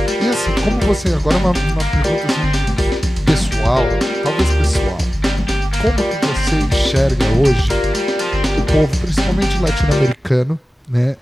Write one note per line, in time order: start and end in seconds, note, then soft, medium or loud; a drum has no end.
0.00 0.79 F4 medium
0.00 0.79 G4 medium
0.00 0.79 A#4 medium
0.00 0.79 D5 medium
0.08 0.31 G3 medium
0.08 ride medium
0.08 tambourine medium
0.08 high conga medium
0.21 snare soft
0.21 tambourine soft
0.32 0.45 F3 medium
0.32 ride medium
0.32 tambourine soft
0.46 0.77 G1 loud
0.46 0.55 C4 medium
0.46 tambourine soft
0.57 0.70 G4 medium
0.57 snare loud
0.57 ride medium
0.57 tambourine medium
0.71 tambourine soft
0.71 high conga medium
0.81 0.91 G1 loud
0.81 0.92 G3 medium
0.81 0.93 F4 medium
0.81 0.93 G4 medium
0.81 0.93 A#4 medium
0.81 0.93 D5 medium
0.81 kick loud
0.81 ride medium
0.81 tambourine soft
0.95 tambourine soft
1.06 kick loud
1.06 ride medium
1.06 tambourine medium
1.06 low conga medium
1.19 1.51 G1 medium
1.19 tambourine soft
1.30 1.37 G3 loud
1.30 snare loud
1.30 ride medium
1.30 tambourine soft
1.43 tambourine soft
1.43 high conga medium
1.43 low conga medium
1.55 1.88 G1 medium
1.55 1.68 G4 medium
1.55 snare medium
1.55 ride medium
1.55 tambourine medium
1.69 tambourine soft
1.80 2.03 A#3 medium
1.80 ride medium
1.80 tambourine soft
1.93 2.02 G1 medium
1.93 kick loud
1.93 tambourine soft
2.04 2.28 G3 medium
2.04 2.16 F4 medium
2.04 2.16 G4 medium
2.04 2.16 A#4 medium
2.04 2.16 D5 loud
2.04 ride medium
2.04 tambourine medium
2.04 high conga medium
2.18 tambourine soft
2.29 2.41 F3 medium
2.29 snare loud
2.29 ride medium
2.29 tambourine soft
2.42 2.74 G1 loud
2.42 2.51 C4 medium
2.42 tambourine soft
2.53 2.66 G4 medium
2.53 snare soft
2.53 ride medium
2.53 tambourine medium
2.67 ride soft
2.67 tambourine soft
2.67 high conga medium
2.78 2.88 G1 loud
2.78 2.89 G3 medium
2.78 2.96 F4 medium
2.78 2.96 G4 medium
2.78 2.96 A#4 medium
2.78 2.96 D5 medium
2.78 kick loud
2.78 open hi-hat medium
2.78 tambourine soft
2.92 snare soft
2.92 tambourine soft
3.03 kick medium
3.03 ride medium
3.03 tambourine medium
3.03 low conga medium
3.16 3.47 G1 medium
3.16 ride soft
3.16 tambourine soft
3.27 3.34 G3 medium
3.27 snare loud
3.27 ride medium
3.27 tambourine soft
3.40 tambourine soft
3.40 high conga medium
3.40 low conga medium
3.52 3.84 G1 medium
3.52 3.65 G4 medium
3.52 ride medium
3.52 tambourine medium
3.65 kick medium
3.65 tambourine soft
3.76 4.00 A#3 medium
3.76 4.72 F4 medium
3.76 4.72 G4 medium
3.76 4.72 A#4 medium
3.76 4.72 D5 medium
3.76 tambourine soft
3.90 3.98 G1 medium
3.90 tambourine soft
4.01 4.25 G3 medium
4.01 snare loud
4.01 ride medium
4.01 tambourine medium
4.01 high conga medium
4.15 tambourine soft
4.26 4.38 F3 medium
4.26 ride medium
4.26 tambourine soft
4.39 4.70 D2 medium
4.39 4.48 C4 medium
4.39 snare loud
4.39 ride medium
4.39 tambourine soft
4.50 4.63 G4 medium
4.50 tambourine medium
4.63 ride medium
4.63 tambourine soft
4.63 high conga medium
4.75 4.85 G1 loud
4.75 4.86 G3 medium
4.75 4.87 F4 medium
4.75 4.87 G4 medium
4.75 4.87 A#4 medium
4.75 4.87 D5 medium
4.75 kick loud
4.75 ride medium
4.75 tambourine soft
4.88 tambourine soft
4.99 kick medium
4.99 ride medium
4.99 tambourine medium
4.99 low conga medium
5.13 5.44 G1 medium
5.13 tambourine soft
5.24 5.30 G3 medium
5.24 snare loud
5.24 ride medium
5.24 tambourine soft
5.37 tambourine soft
5.37 high conga medium
5.37 low conga medium
5.48 5.81 G1 medium
5.48 5.61 G4 medium
5.48 snare medium
5.48 ride medium
5.48 tambourine medium
5.62 tambourine soft
5.73 5.97 A#3 medium
5.73 ride medium
5.73 tambourine soft
5.87 5.95 G1 medium
5.87 kick loud
5.87 tambourine soft
5.97 6.21 G3 medium
5.97 6.10 F4 medium
5.97 6.10 G4 medium
5.97 6.10 A#4 medium
5.97 6.10 D5 loud
5.97 ride medium
5.97 tambourine medium
5.97 high conga medium
6.11 tambourine soft
6.22 6.35 F3 medium
6.22 snare loud
6.22 ride medium
6.22 tambourine soft
6.36 6.67 G1 loud
6.36 6.45 C4 medium
6.36 tambourine soft
6.47 6.60 G4 medium
6.47 snare medium
6.47 ride medium
6.47 tambourine medium
6.60 ride soft
6.60 tambourine soft
6.60 high conga medium
6.71 6.82 G1 loud
6.71 6.82 G3 medium
6.71 6.90 F4 medium
6.71 6.90 G4 medium
6.71 6.90 A#4 medium
6.71 6.90 D5 medium
6.71 kick loud
6.71 open hi-hat medium
6.71 tambourine soft
6.85 snare soft
6.85 tambourine soft
6.96 kick medium
6.96 ride medium
6.96 tambourine medium
6.96 low conga medium
7.09 7.41 G1 loud
7.09 ride soft
7.09 tambourine soft
7.21 7.27 G3 loud
7.21 snare loud
7.21 ride medium
7.21 tambourine soft
7.34 tambourine soft
7.34 high conga loud
7.34 low conga medium
7.45 7.78 G1 medium
7.45 7.58 G4 medium
7.45 ride medium
7.45 tambourine medium
7.59 kick medium
7.59 tambourine soft
7.70 7.93 A#3 medium
7.70 8.66 F4 medium
7.70 8.66 G4 medium
7.70 8.66 A#4 medium
7.70 8.66 D5 medium
7.70 ride medium
7.70 tambourine soft
7.83 7.92 G1 medium
7.83 ride soft
7.83 tambourine soft
7.94 8.18 G3 medium
7.94 ride medium
7.94 tambourine medium
7.94 high conga medium
8.08 snare soft
8.08 tambourine soft
8.19 8.31 F3 medium
8.19 ride medium
8.19 tambourine soft
8.32 8.64 G1 loud
8.32 8.41 C4 medium
8.32 tambourine soft
8.44 8.57 G4 medium
8.44 snare loud
8.44 ride medium
8.44 tambourine medium
8.57 tambourine soft
8.57 high conga medium
8.68 8.78 G1 loud
8.68 8.79 G3 medium
8.68 8.80 F4 medium
8.68 8.80 G4 medium
8.68 8.80 A#4 medium
8.68 8.80 D5 medium
8.68 kick loud
8.68 ride medium
8.68 tambourine soft
8.82 tambourine soft
8.93 kick medium
8.93 ride medium
8.93 tambourine medium
8.93 low conga medium
9.07 9.38 G1 medium
9.07 tambourine soft
9.17 9.24 G3 loud
9.17 snare loud
9.17 ride medium
9.17 tambourine soft
9.31 tambourine soft
9.31 high conga loud
9.31 low conga loud
9.42 9.75 G1 medium
9.42 9.55 G4 medium
9.42 snare medium
9.42 ride medium
9.42 tambourine medium
9.55 tambourine soft
9.66 9.91 A#3 medium
9.66 ride medium
9.66 tambourine soft
9.80 9.89 G1 medium
9.80 kick medium
9.80 tambourine soft
9.91 10.13 G3 medium
9.91 10.03 F4 medium
9.91 10.03 G4 medium
9.91 10.03 A#4 medium
9.91 10.03 D5 loud
9.91 ride medium
9.91 tambourine medium
9.91 high conga medium
10.04 tambourine soft